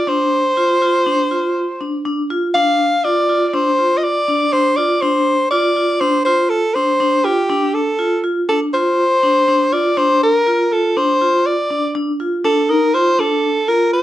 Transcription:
0.00 0.10 D5 medium
0.07 0.36 D4 medium
0.07 2.06 C5 medium
0.57 0.71 F4 medium
0.82 0.96 F4 medium
1.06 1.21 D4 medium
1.31 1.60 F4 medium
1.81 1.95 D4 medium
2.05 2.20 D4 medium
2.30 2.45 F4 medium
2.54 2.84 D4 medium
2.54 3.06 F5 medium
3.04 3.19 F4 medium
3.04 3.48 D5 medium
3.29 3.44 F4 medium
3.48 3.56 D5 medium
3.54 3.68 D4 medium
3.54 3.99 C5 medium
3.79 4.07 F4 medium
3.98 4.05 D#5 medium
4.04 4.54 D5 medium
4.28 4.42 D4 medium
4.53 4.67 D4 medium
4.53 4.78 C5 medium
4.77 4.92 F4 medium
4.77 5.03 D5 medium
5.02 5.31 D4 medium
5.02 5.50 C5 medium
5.51 5.66 F4 medium
5.51 6.02 D5 medium
5.76 5.91 F4 medium
6.01 6.15 D4 medium
6.01 6.24 C5 medium
6.25 6.55 F4 medium
6.25 6.51 C5 medium
6.49 6.76 A4 medium
6.74 6.90 D4 medium
6.74 7.26 C5 medium
7.00 7.15 D4 medium
7.25 7.39 F4 medium
7.25 7.76 G4 medium
7.50 7.78 D4 medium
7.74 8.22 A4 medium
7.99 8.13 F4 medium
8.24 8.38 F4 medium
8.49 8.63 D4 medium
8.49 8.60 A4 medium
8.74 9.03 F4 medium
8.74 9.75 C5 loud
9.23 9.37 D4 medium
9.48 9.62 D4 medium
9.73 9.87 F4 medium
9.73 9.99 D5 medium
9.97 10.26 D4 medium
9.97 10.22 C5 medium
10.23 10.74 A#4 loud
10.47 10.61 F4 medium
10.71 10.86 F4 medium
10.71 10.99 A4 medium
10.97 11.11 D4 medium
10.97 11.48 C5 medium
11.21 11.50 F4 medium
11.46 11.96 D5 medium
11.71 11.85 D4 medium
11.95 12.10 D4 medium
12.20 12.34 F4 medium
12.45 12.59 D4 medium
12.45 12.72 A4 medium
12.69 12.84 D#4 medium
12.69 12.96 A#4 medium
12.94 13.09 F4 medium
12.94 13.21 C5 medium
13.19 13.48 D4 medium
13.19 13.70 A4 medium
13.68 13.97 F4 medium
13.68 13.93 A#4 medium
13.93 14.03 C5 medium

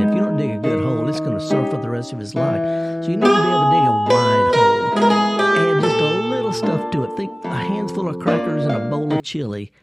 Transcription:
0.00 0.48 G#3 soft
0.00 0.48 B3 soft
0.00 0.49 D#4 soft
0.00 1.92 D#4 medium
0.64 1.48 D#3 medium
1.50 2.20 C#4 soft
1.50 2.20 D#4 soft
1.50 2.20 G4 soft
2.36 3.19 E3 soft
3.21 3.90 B3 soft
3.21 3.90 E4 soft
3.21 3.90 G#4 soft
3.21 4.10 G#4 medium
4.06 4.90 B2 medium
4.10 4.52 B4 medium
4.53 4.96 A#4 medium
4.92 5.61 G#3 soft
4.92 5.60 B3 soft
4.92 5.60 E4 soft
4.96 5.01 G#4 medium
5.02 5.08 A#4 medium
5.10 5.38 G#4 medium
5.39 5.77 G4 medium
5.78 6.60 A#2 medium
5.83 8.68 A4 medium
6.63 7.29 A#3 soft
6.63 7.29 D4 soft
6.63 7.29 F4 soft
7.44 8.25 F2 medium
8.27 8.94 A#3 soft
8.27 8.94 D4 soft
8.27 8.94 F4 soft
8.27 8.66 D5 medium
8.69 9.08 F5 medium
9.10 9.20 D#3 medium

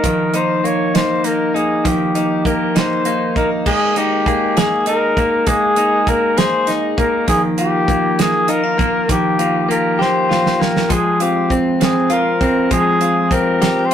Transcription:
0.00 0.34 A#3 soft
0.00 0.64 A#3 medium
0.00 0.34 D#4 medium
0.00 1.24 D#4 medium
0.00 0.10 G#4 medium
0.00 0.38 A#4 medium
0.00 kick medium
0.00 closed hi-hat medium
0.04 1.84 D#3 medium
0.04 1.84 F3 medium
0.34 0.95 A#3 medium
0.34 0.94 D#4 medium
0.34 0.67 C5 medium
0.34 closed hi-hat medium
0.64 1.24 A#3 medium
0.64 0.98 C#5 loud
0.64 closed hi-hat soft
0.94 1.55 A#3 medium
0.94 1.54 D#4 medium
0.94 1.27 C5 medium
0.94 snare loud
0.94 closed hi-hat medium
1.24 2.45 A#3 medium
1.24 3.05 D#4 medium
1.24 1.57 A#4 medium
1.24 closed hi-hat medium
1.54 2.16 A#3 medium
1.54 2.15 D#4 medium
1.54 1.85 G#4 medium
1.54 closed hi-hat soft
1.85 5.35 D#3 medium
1.85 3.66 F3 medium
1.85 2.42 G4 medium
1.85 kick medium
1.85 closed hi-hat medium
2.15 2.76 A#3 medium
2.15 2.75 D#4 medium
2.15 closed hi-hat medium
2.45 3.05 A#3 medium
2.45 3.72 G4 medium
2.45 2.79 A#4 medium
2.45 kick medium
2.45 closed hi-hat medium
2.75 3.36 A#3 medium
2.75 3.36 D#4 medium
2.75 3.36 C5 loud
2.75 snare loud
2.75 closed hi-hat medium
3.05 4.27 A#3 medium
3.05 4.86 D#4 medium
3.05 closed hi-hat medium
3.36 3.66 A#3 medium
3.36 3.97 D#4 medium
3.36 3.50 A#4 medium
3.36 kick medium
3.36 closed hi-hat soft
3.66 5.46 G#3 medium
3.66 3.96 A#3 medium
3.66 3.99 G#4 loud
3.66 kick loud
3.66 crash medium
3.96 4.56 A#3 medium
3.96 4.87 D#4 medium
3.96 4.60 G4 loud
3.96 closed hi-hat medium
4.26 5.17 A#3 medium
4.26 6.06 G#4 medium
4.26 kick medium
4.26 closed hi-hat medium
4.57 5.16 A#3 medium
4.57 6.37 G#4 medium
4.57 4.87 G#4 medium
4.57 snare loud
4.57 closed hi-hat medium
4.86 6.67 D#4 medium
4.86 5.77 D#4 medium
4.86 5.49 A#4 loud
4.86 closed hi-hat medium
5.17 5.46 A#3 medium
5.17 6.08 A#3 medium
5.17 kick medium
5.17 closed hi-hat soft
5.47 7.28 G#3 medium
5.47 5.76 A#3 medium
5.47 6.10 G#4 loud
5.47 kick loud
5.47 closed hi-hat medium
5.76 6.36 A#3 medium
5.76 6.67 D#4 medium
5.76 closed hi-hat medium
6.07 6.98 A#3 medium
6.07 7.34 G#4 medium
6.07 6.40 A#4 loud
6.07 kick medium
6.07 closed hi-hat medium
6.37 6.97 A#3 medium
6.37 7.34 G#4 medium
6.37 6.71 C5 loud
6.37 snare loud
6.37 closed hi-hat medium
6.67 8.49 D#4 medium
6.67 7.58 D#4 medium
6.67 snare soft
6.67 closed hi-hat medium
6.97 7.57 A#3 medium
6.97 7.88 A#3 medium
6.97 7.27 A#4 medium
6.97 kick loud
6.97 closed hi-hat soft
7.28 9.08 D#3 medium
7.28 9.09 F3 medium
7.28 7.42 G#4 loud
7.28 kick medium
7.28 closed hi-hat loud
7.58 8.18 A#3 medium
7.58 8.48 F4 medium
7.58 8.22 G4 loud
7.58 closed hi-hat medium
7.88 8.77 A#3 medium
7.88 kick medium
7.88 closed hi-hat medium
8.19 8.78 A#3 medium
8.19 8.51 G#4 loud
8.19 snare loud
8.19 closed hi-hat medium
8.48 8.63 D#4 medium
8.48 10.30 F4 medium
8.48 9.10 A#4 loud
8.48 closed hi-hat medium
8.63 9.38 F4 soft
8.78 9.67 A#3 medium
8.78 9.38 A#3 medium
8.78 kick loud
8.78 closed hi-hat soft
9.09 10.89 D#3 medium
9.09 10.90 F3 medium
9.09 9.66 G4 loud
9.09 kick medium
9.09 closed hi-hat loud
9.39 9.99 A#3 medium
9.39 10.29 F4 medium
9.39 closed hi-hat medium
9.69 10.58 A#3 medium
9.69 12.13 G4 medium
9.69 10.03 A#4 loud
9.69 closed hi-hat medium
9.99 10.60 A#3 medium
9.99 11.23 G4 medium
9.99 10.63 C5 medium
9.99 snare medium
10.29 11.20 F4 medium
10.29 12.10 F4 medium
10.29 snare medium
10.46 snare medium
10.59 10.96 A#3 medium
10.59 10.97 A#3 soft
10.59 10.93 A#4 medium
10.59 snare medium
10.77 snare medium
10.89 12.70 F3 medium
10.89 12.70 G#3 medium
10.89 11.23 G#4 loud
10.89 kick loud
10.89 closed hi-hat loud
11.20 11.80 C4 medium
11.20 12.09 F4 medium
11.20 11.55 G4 medium
11.20 closed hi-hat medium
11.50 12.40 C4 medium
11.50 kick medium
11.50 closed hi-hat medium
11.80 12.40 C4 medium
11.80 12.14 G#4 medium
11.80 snare loud
11.80 closed hi-hat medium
12.10 13.00 F4 medium
12.10 13.90 F4 medium
12.10 12.72 A#4 loud
12.10 closed hi-hat medium
12.41 13.00 C4 medium
12.41 13.31 C4 medium
12.41 kick medium
12.41 closed hi-hat soft
12.71 13.93 F3 medium
12.71 13.93 G#3 medium
12.71 13.34 G#4 loud
12.71 kick loud
12.71 closed hi-hat loud
13.01 13.61 C4 medium
13.01 13.90 F4 medium
13.01 closed hi-hat medium
13.31 13.93 C4 medium
13.31 13.93 G4 medium
13.31 13.87 A#4 loud
13.31 kick medium
13.31 closed hi-hat medium
13.61 13.93 C4 medium
13.61 13.93 G4 medium
13.61 snare loud
13.61 closed hi-hat medium
13.86 13.93 C5 medium

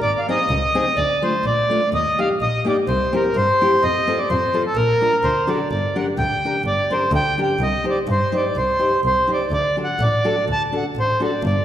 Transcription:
0.02 0.10 G#1 medium
0.02 0.20 D5 loud
0.18 0.27 F5 medium
0.28 0.38 C4 medium
0.28 0.38 D#4 medium
0.28 0.38 G#4 medium
0.28 0.99 D#5 loud
0.50 0.58 C#2 loud
0.75 0.85 C4 medium
0.75 0.85 D#4 medium
0.75 0.85 G#4 medium
0.97 1.06 D2 medium
0.97 1.23 D5 loud
1.22 1.32 A3 medium
1.22 1.32 D4 soft
1.22 1.32 F4 medium
1.22 1.45 C5 medium
1.44 1.52 A#1 medium
1.44 1.90 D5 loud
1.70 1.80 A3 soft
1.70 1.80 D4 soft
1.70 1.80 F4 medium
1.93 2.01 D#2 medium
1.93 2.20 D#5 loud
2.18 2.28 A#3 soft
2.18 2.28 D#4 soft
2.18 2.28 G4 medium
2.18 2.29 F5 loud
2.41 2.49 A#1 medium
2.41 2.65 D#5 loud
2.65 2.75 A#3 medium
2.65 2.75 D#4 medium
2.65 2.76 G4 medium
2.65 2.77 D5 medium
2.87 2.96 C2 loud
2.87 3.14 C5 loud
3.13 3.22 C4 medium
3.13 3.23 E4 medium
3.13 3.23 G4 medium
3.13 3.36 A#4 medium
3.35 3.43 G2 loud
3.35 3.84 C5 loud
3.61 3.70 C4 medium
3.61 3.70 E4 medium
3.61 3.71 G4 medium
3.83 3.91 F2 medium
3.83 4.19 D#5 loud
4.07 4.17 C4 medium
4.07 4.17 F4 medium
4.07 4.17 A4 medium
4.18 4.29 D5 medium
4.29 4.38 F2 loud
4.29 4.63 C5 medium
4.54 4.63 C4 medium
4.54 4.64 F4 medium
4.54 4.64 A4 medium
4.67 4.77 A4 medium
4.76 4.84 A#1 loud
4.76 5.45 A#4 loud
5.01 5.11 D4 medium
5.01 5.11 F4 soft
5.01 5.12 A#4 medium
5.24 5.32 D2 medium
5.24 5.50 C5 medium
5.47 5.58 D4 medium
5.47 5.58 F#4 medium
5.47 5.58 A4 medium
5.47 5.68 D5 medium
5.70 5.79 G1 medium
5.70 5.97 D5 medium
5.96 6.06 D4 medium
5.96 6.06 G4 soft
5.96 6.06 A#4 medium
5.96 6.06 F#5 medium
6.18 6.26 D2 loud
6.18 6.62 G5 loud
6.45 6.54 D4 medium
6.45 6.55 G4 soft
6.45 6.55 A#4 medium
6.65 6.73 G1 medium
6.65 6.93 D5 loud
6.90 7.01 D4 medium
6.90 7.01 G4 soft
6.90 7.02 A#4 medium
6.90 7.12 C5 medium
7.12 7.20 D2 loud
7.12 7.40 G5 loud
7.38 7.48 D4 medium
7.38 7.48 G4 medium
7.38 7.48 A#4 medium
7.42 7.63 G5 medium
7.59 7.67 C2 loud
7.59 7.85 D#5 loud
7.84 7.95 D#4 soft
7.84 7.95 G4 soft
7.84 7.95 C5 medium
7.90 7.99 D5 medium
8.08 8.16 G2 loud
8.08 8.33 C5 medium
8.32 8.43 D#4 medium
8.32 8.43 G4 soft
8.32 8.43 C5 medium
8.32 8.57 D5 medium
8.56 8.64 C2 medium
8.56 9.01 C5 medium
8.79 8.90 D#4 soft
8.79 8.90 G4 soft
8.79 8.90 C5 medium
9.04 9.12 C2 loud
9.04 9.31 C5 medium
9.27 9.38 D#4 medium
9.27 9.38 G4 soft
9.27 9.39 C5 medium
9.33 9.51 D5 medium
9.51 9.59 D2 medium
9.51 9.76 D5 loud
9.77 9.87 D4 soft
9.77 9.87 F#4 soft
9.77 9.87 A4 medium
9.84 10.03 F#5 medium
10.00 10.08 A1 loud
10.00 10.45 D5 loud
10.24 10.34 D4 medium
10.24 10.35 F#4 medium
10.24 10.35 A4 medium
10.48 10.56 D2 medium
10.52 10.63 A5 loud
10.72 10.82 D4 medium
10.72 10.82 F#4 soft
10.72 10.83 A4 medium
10.77 10.86 F#5 medium
10.96 11.04 A1 medium
11.00 11.21 C5 loud
11.20 11.30 D4 medium
11.20 11.31 F#4 medium
11.20 11.31 A4 medium
11.24 11.43 D5 medium
11.43 11.51 G1 loud
11.43 11.65 D5 medium

